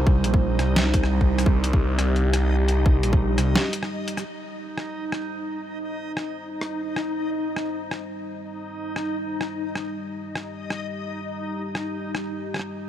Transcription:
0.00 0.23 C2 loud
0.00 4.21 G3 medium
0.00 4.21 D#4 medium
0.00 4.24 D#4 medium
0.00 1.45 C5 loud
0.07 kick loud
0.24 0.58 A#1 loud
0.24 closed hi-hat medium
0.34 kick loud
0.59 1.10 C2 loud
0.59 cross-stick medium
0.59 closed hi-hat medium
0.76 snare loud
0.76 closed hi-hat soft
0.94 kick loud
0.94 closed hi-hat medium
1.04 cross-stick medium
1.11 1.45 C2 loud
1.21 kick medium
1.38 cross-stick medium
1.38 closed hi-hat medium
1.38 shaker soft
1.46 1.97 C2 loud
1.46 4.24 G4 loud
1.46 kick loud
1.64 closed hi-hat medium
1.73 kick loud
1.98 3.02 C2 loud
1.98 cross-stick medium
1.98 closed hi-hat medium
2.16 closed hi-hat soft
2.33 cross-stick medium
2.33 closed hi-hat medium
2.68 closed hi-hat medium
2.86 kick loud
3.03 3.37 A#1 loud
3.03 closed hi-hat medium
3.13 kick loud
3.38 3.55 C2 loud
3.38 cross-stick medium
3.38 closed hi-hat medium
3.38 shaker soft
3.56 snare loud
3.56 closed hi-hat soft
3.73 closed hi-hat medium
3.83 cross-stick medium
4.08 closed hi-hat medium
4.17 cross-stick medium
4.17 shaker soft
4.25 12.89 G3 medium
4.25 12.89 D#4 medium
4.25 9.81 C5 medium
4.78 cross-stick soft
5.12 cross-stick medium
6.17 cross-stick soft
6.61 cross-stick soft
6.96 cross-stick soft
7.56 cross-stick soft
7.91 cross-stick soft
8.96 cross-stick soft
9.41 cross-stick soft
9.75 cross-stick soft
9.83 12.89 G4 medium
10.35 cross-stick soft
10.70 cross-stick soft
11.75 cross-stick medium
12.15 cross-stick soft
12.54 cross-stick soft
12.56 cross-stick soft
12.59 cross-stick soft

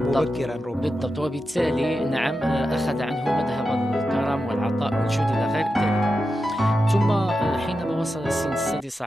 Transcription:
0.00 0.27 B1 medium
0.00 0.27 B2 medium
0.00 1.17 B4 medium
0.34 0.57 F#3 soft
0.34 0.56 D#4 soft
0.34 0.57 F#4 soft
0.73 1.09 F#1 medium
0.73 1.09 F#2 medium
1.17 1.39 F#3 soft
1.17 1.41 D#4 soft
1.17 1.41 F#4 soft
1.57 1.93 E1 medium
1.57 1.93 E2 medium
1.57 1.84 E4 medium
1.57 1.84 G#4 medium
1.57 1.85 B4 medium
1.83 1.98 D#5 medium
1.98 2.22 G#3 soft
1.98 2.22 B3 soft
1.98 2.22 E4 soft
1.98 2.25 G#4 soft
1.98 2.25 B4 soft
1.98 2.26 E5 medium
2.27 2.41 D#5 medium
2.41 2.77 D#2 medium
2.41 2.77 D#3 medium
2.41 2.69 C#5 medium
2.69 3.08 A4 medium
2.69 3.09 B4 medium
2.69 3.10 D#5 medium
2.84 3.07 A3 soft
2.84 3.08 B3 soft
2.84 3.08 F#4 medium
3.11 3.25 F#5 medium
3.26 3.58 E2 medium
3.26 3.59 G#3 medium
3.26 3.51 B4 medium
3.26 3.51 E5 medium
3.26 3.53 G#5 medium
3.52 3.66 E5 medium
3.65 3.99 G#2 medium
3.65 4.00 B3 medium
3.65 3.93 F#5 medium
3.93 4.87 G#4 medium
3.93 4.87 B4 medium
3.93 4.90 E5 medium
4.07 4.41 F#2 medium
4.07 4.42 A3 medium
4.50 4.83 G#2 medium
4.50 4.84 B3 medium
4.92 5.27 A1 medium
4.92 5.27 A2 medium
4.92 5.17 A4 medium
4.92 5.18 C#5 medium
4.92 5.19 E5 medium
5.19 5.33 G#5 medium
5.33 5.56 G#3 soft
5.33 5.57 C#4 soft
5.33 5.56 E4 soft
5.33 5.59 C#5 medium
5.33 5.59 E5 medium
5.33 5.60 A5 medium
5.60 5.74 G#5 medium
5.75 6.10 G#1 medium
5.75 6.11 G#2 loud
5.75 6.02 F#5 loud
6.02 6.41 D5 medium
6.02 6.41 E5 medium
6.02 6.43 G#5 medium
6.17 6.40 G#3 medium
6.17 6.40 D4 medium
6.17 6.40 E4 medium
6.43 6.57 B5 loud
6.58 6.93 A1 medium
6.58 6.93 A2 medium
6.58 6.84 E5 medium
6.58 6.84 A5 medium
6.58 6.85 C#6 loud
6.87 7.00 A5 loud
7.01 7.23 E3 soft
7.01 7.24 C#4 soft
7.01 7.24 E4 soft
7.01 7.27 B5 loud
7.29 8.22 C#5 medium
7.29 8.22 E5 medium
7.29 8.25 A5 loud
7.41 7.76 E1 medium
7.41 7.76 E2 medium
7.83 8.06 E3 medium
7.83 8.06 C#4 medium
7.83 8.06 E4 medium
8.24 8.59 E1 medium
8.24 8.59 E2 medium
8.24 8.50 E4 medium
8.24 8.50 G#4 medium
8.24 8.52 C#5 loud
8.52 8.66 E5 loud
8.66 8.80 G#3 medium
8.66 8.80 C#4 medium
8.66 8.80 F#5 medium

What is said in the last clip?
مبكرا ربما. بالضبط. وبالتالي نعم أخذ عنه مذهب الكرم والعطاء والجود إلى غير ذلك. ثم حينما وصل سن السادسة